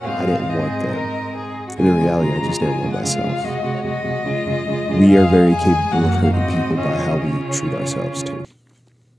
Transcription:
X:1
M:4/4
L:1/16
Q:1/4=142
K:Db
V:1 name="Violin"
f4 e8- e2 z2 | a4 b4 a3 g f4 | e3 d e12 | f4 a4 g3 f e4 |
e4 d8 z4 |]
V:2 name="Violin"
A4 A4 B4 A3 G | F2 F2 F2 F2 F2 F2 F2 F2 | G2 G2 G2 G2 F2 F2 F2 F2 | A4 A4 G4 G4 |
F4 F8- F2 z2 |]
V:3 name="Viola" clef=bass
C12- C2 z2 | A,2 A,2 A,2 A,2 A,2 A,2 A,2 A,2 | A,2 A,2 A,2 A,2 A,2 A,2 A,2 A,2 | A,4 A,4 B,4 C4 |
D4 D8- D2 z2 |]
V:4 name="Cello" clef=bass
A,,12- A,,2 z2 | D,2 D,2 D,2 D,2 D,2 D,2 D,2 D,2 | C,2 C,2 C,2 C,2 D,2 D,2 D,2 D,2 | F,,8 G,,4 A,,4 |
D,12- D,2 z2 |]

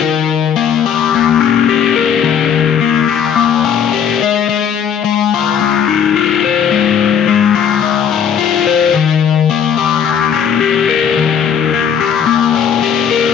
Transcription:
X:1
M:4/4
L:1/8
Q:1/4=108
K:Ebmix
V:1 name="Overdriven electric guitar"
E,2 B, G B, D G B | E,2 B, G B, D G A, | A,2 A, F A, E F c | A,2 A, F A, E F c |
E,2 B, G B, D G B | E,2 B, G B, D G B |]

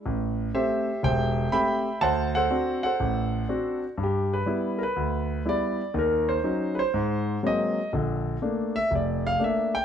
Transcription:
X:1
M:4/4
L:1/8
Q:"Swing" 1/4=122
K:G
V:1 name="Grand piano"
z2 [Gce]2 [ceg]2 [egb]2 | [cfa] [Acf]2 [Acf]4 z | G B2 [_B=B]3 d2 | _B c2 [=Bc]3 _e2 |
z3 e d =f e g |]
V:2 name="Grand piano"
A,,,2 [A,C] z E,,,2 [A,CG] z | D,,2 [CDF] z A,,,2 [CDF] z | G,,2 [G,B,E] z D,,2 [G,B,E] z | [_E,,_E,]2 [_G,_D_E] z _A,,2 [G,_A,_B,C] z |
[_B,,,D,]2 [A,_B,D] z =F,,,2 [A,B,D] z |]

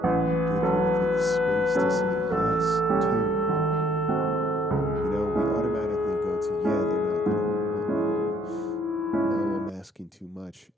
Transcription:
X:1
M:4/4
L:1/8
Q:1/4=50
K:C#m
V:1 name="Clarinet"
B4 A4 | G6 E2 |]
V:2 name="Grand piano"
A,,, [F,CA]2 [F,CA] A,,, [=G,C=G] ^G,,, [^G,^B,F] | C,, [G,CE]2 [G,CE] G,, [G,CE]2 [G,CE] |]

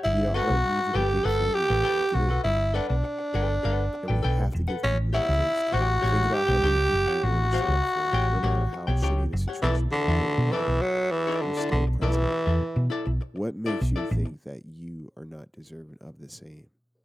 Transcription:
X:1
M:4/4
L:1/16
Q:1/4=100
K:Bm
V:1 name="Hollow-body jazz guitar"
z2 [ABf] z3 [ABg] z [ABf] z2 [ABg] [ABg] z2 [ABf] | z2 [ABf] z3 [ABg] z [ABf] z2 [ABg] [ABg] z2 [ABf] | z2 [Gcf] z3 [Gcg] z [Gcf] z2 [Gcg] [Gcg] z2 [Gcf] | z2 [Gcf] z3 [Gcg] z [Gcf] z2 [Gcg] [Gcg] z2 [Gcf] |
[EAd] z2 [EAe] z2 [EAd] z4 [EAd] z [EAd] z2 | [EAd] z2 [EAe] z2 [EAd] z4 [EAd] z [EAd] z2 |]
V:2 name="Tenor saxophone"
E2 F4 G2 A2 G4 F2 | E2 D D8- D3 z2 | C2 E4 F4 G6 | F12 z4 |
E,2 D,4 E,2 F,2 E,2 D,2 D,2 | E,6 z8 z2 |]
V:3 name="Fingered electric bass" clef=bass
G,,,3 B,,, z2 G,,,2 G,,,2 z A,,, z2 B,,,2 | G,,,3 B,,, z2 G,,,2 G,,,2 z A,,, B,,,2 E,,, z | A,,,3 C,, z2 A,,,2 A,,,2 z B,,, C,,2 F,,, z | A,,,3 C,, z2 A,,,2 A,,,2 z B,,, C,,2 F,,, z |
B,,,2 z E,, z B,, z B,,, z6 B,,,2 | B,,,2 z E,, z B,, z B,,, z4 B,,, z A,,, z |]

